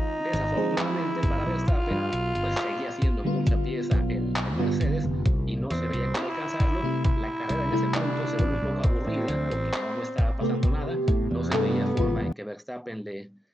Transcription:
Already playing: tenor saxophone D#4
0.33 fretless electric bass G#1, closed hi-hat
0.55 fm electric piano F3 G#3 C4 G#4
0.78 tenor saxophone E4, clap, closed hi-hat
1.23 fretless electric bass G1, kick, closed hi-hat
1.46 fretless electric bass B1
1.67 tenor saxophone F4, kick, closed hi-hat
1.90 fretless electric bass G2
2.12 fretless electric bass B1, closed hi-hat
2.35 fretless electric bass G1, closed hi-hat
2.57 clap, closed hi-hat
3.02 kick, closed hi-hat
3.24 fm electric piano D3 G3 B3 F4
3.47 kick, closed hi-hat
3.91 fretless electric bass B1, kick, closed hi-hat
4.36 clap, closed hi-hat
4.58 fretless electric bass G2, fm electric piano D3 G3 B3 F4
4.81 kick, closed hi-hat
5.04 fretless electric bass F1
5.26 fretless electric bass C2, kick, closed hi-hat
5.70 fretless electric bass E2, tenor saxophone C4, closed hi-hat
5.93 fretless electric bass C2, closed hi-hat
6.15 tenor saxophone E4, clap, closed hi-hat
6.22 tenor saxophone F4
6.29 tenor saxophone E4
6.60 kick, closed hi-hat
6.82 fm electric piano C3 G3 A3 E4
7.04 tenor saxophone E4, kick, closed hi-hat
7.49 fretless electric bass C2, closed hi-hat
7.71 fm electric piano C3 G3 A3 E4
7.94 tenor saxophone D4, clap, closed hi-hat
8.39 fretless electric bass A1, kick, closed hi-hat
8.62 fretless electric bass C2
8.84 tenor saxophone C4, kick, closed hi-hat
9.07 fretless electric bass A2
9.28 fretless electric bass D2, closed hi-hat
9.51 fretless electric bass A1, closed hi-hat
9.73 clap, closed hi-hat
10.18 kick, closed hi-hat
10.40 fm electric piano C3 A3 B3 G4
10.63 kick, closed hi-hat
11.08 fretless electric bass A2, kick, closed hi-hat
11.31 fretless electric bass E2
11.52 fretless electric bass G2, fm electric piano C3 A3 B3 A4, tenor saxophone B3, clap, closed hi-hat
11.96 fretless electric bass A1, fm electric piano C3 D#3 G#3 F4, kick, closed hi-hat
12.20 fretless electric bass E2

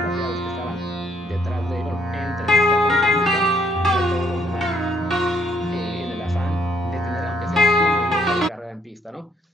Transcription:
Already playing: tanpura F2 A#2 F3, sitar F4
0.03 tanpura F3
0.66 tanpura F3
1.28 tanpura F2
1.91 tanpura A#2
2.48 sitar G#4
2.52 tanpura F3
2.90 sitar A#4
3.02 sitar G#4
3.13 tanpura F3
3.26 sitar G4
3.74 tanpura F2
3.85 sitar F#4
4.01 sitar F4
4.38 tanpura A#2
4.61 sitar D#4
4.98 tanpura F3
5.11 sitar F4
5.61 tanpura F3
6.24 tanpura F2
6.84 tanpura A#2
7.46 tanpura F3
7.56 sitar G#4
8.09 tanpura F3, sitar G4
8.27 sitar F4
8.41 sitar D#4

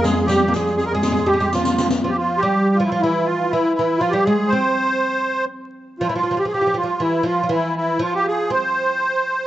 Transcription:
Already playing: cello section F2
0.02 oud G#3, accordion G#4, riq
0.17 riq
0.21 accordion G#4
0.26 oud G3, accordion G4, riq
0.48 oud A#3, accordion G#4
0.54 oud G#3, riq
0.67 riq
0.77 accordion G#4, riq
0.86 accordion A#4
0.91 oud G#3, accordion G#4
1.03 oud G#3, riq
1.12 oud G#3
1.16 oud G#3, riq
1.26 oud G#3, accordion G4
1.33 oud G#3
1.40 oud G#3, riq
1.52 oud F3, accordion F4, riq
1.65 riq
1.78 riq
1.90 riq
2.03 oud F3, accordion F4
2.09 accordion G4
2.17 accordion F4
2.38 accordion G4
2.43 oud G3
2.75 accordion F4
2.80 oud F3
2.84 accordion E4 F4
2.92 oud F3
3.01 oud E3, accordion E4
3.25 accordion F4
3.51 oud E3, accordion E4
3.74 accordion E4
3.79 oud E3
3.98 oud F3, accordion F4
4.10 oud G3, accordion G4
4.23 oud G#3, accordion G#4
4.48 accordion C5
4.52 oud C4
5.99 oud F3, accordion F4
6.07 oud F3, accordion E4
6.15 oud F3, accordion F4
6.23 oud F3
6.31 oud F3
6.37 oud F3, accordion G4
6.45 oud F3, accordion G#4
6.53 oud F3, accordion G4
6.61 oud F3
6.67 oud F3
6.74 oud F3, accordion F4
6.83 oud F3
7.00 oud E3, accordion E4
7.23 oud F3, accordion F4
7.43 oud F3
7.49 oud E3, accordion E4
7.76 accordion E4
7.99 oud F3, accordion F4
8.15 accordion G4
8.27 accordion G#4
8.50 oud C4, accordion C5

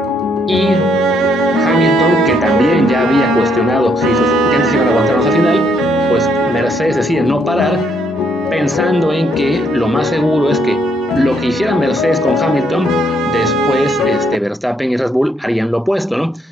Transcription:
Already playing: felt piano E2 G#3 C#4 D#4 G#4, ambient pad G#3 G#4 C#5
0.08 felt piano C#4
0.22 felt piano G#3
0.37 felt piano G#4
0.51 felt piano F#2, ambient pad A#3, cello C#4
0.66 felt piano C#4
0.80 felt piano A#4
0.96 felt piano G#4
1.10 felt piano A#4
1.24 felt piano G#4
1.39 felt piano C#4
1.53 felt piano A#3, cello D#4
1.68 cello E4, felt piano A#4
1.82 felt piano G#4
1.98 felt piano C#4
2.12 felt piano A#4
2.26 felt piano D#2, cello D#4, ambient pad F#4
2.40 felt piano C#4, cello C#4
2.55 cello B3, felt piano A#4
2.71 cello G#3, felt piano F#4
2.86 cello A#3, felt piano G#4
2.99 felt piano F#4
3.14 felt piano C#4
3.29 felt piano A#3
3.42 felt piano A#4
3.56 felt piano F#4
3.71 felt piano C#4
3.86 felt piano A#4
4.01 felt piano D#2, ambient pad G#3 G#4 B4, cello B3
4.15 felt piano D#4
4.31 felt piano G#4
4.46 felt piano D#4
4.59 felt piano E4
4.74 cello D#4, felt piano G#4
4.90 cello C#4, felt piano D#4
5.04 felt piano G#3
5.19 cello D#4, felt piano G#4
5.35 felt piano D#4
5.50 felt piano G#3
5.65 felt piano G#4
5.78 felt piano E2, cello C#4, ambient pad G#4
5.95 felt piano C#4
6.10 felt piano G#4
6.25 felt piano C#4
6.41 felt piano D#4
6.56 felt piano G#4
6.69 felt piano C#4
6.86 felt piano G#3
7.00 felt piano G#4
7.14 felt piano C#4
7.28 felt piano G#3
7.44 felt piano G#4
7.56 felt piano F#2 D#5, ambient pad C#4 F#4 G#4, cello F#4
7.88 cello E4
8.17 felt piano G#3 C#4 F#4, cello D#4
8.45 felt piano C#5
8.74 felt piano G#3 F#4 B4, cello C#4
8.78 felt piano C#4
9.32 felt piano D#2 A#4, cello F#4, ambient pad A#4
9.65 cello D#4
9.94 felt piano A#3 C#4 F#4, cello C#4
10.22 cello F#4
10.51 felt piano A#3 C#4 F#4
11.09 felt piano E2 E5, ambient pad C#4 G#4 B4, cello E4
11.39 cello B3
11.68 felt piano G#3 C#4 G#4, cello C#4
11.97 cello D#4, felt piano D#5
12.25 felt piano G#3 C#4 G#4 C#5, cello E4
12.56 cello F#4
12.85 felt piano E2 B4, cello G#4
13.14 cello G#4
13.44 felt piano G#3 C#4 G#4
13.99 felt piano G#3 C#4 G#4 C#5, cello F#4
14.32 cello E4

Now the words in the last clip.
Y Hamilton, que también ya había cuestionado si sus llantas iban a aguantarnos al final, pues Mercedes decide no parar pensando en que lo más seguro es que lo que hiciera Mercedes con Hamilton, después este, Verstappen y Red Bull harían lo opuesto, ¿no?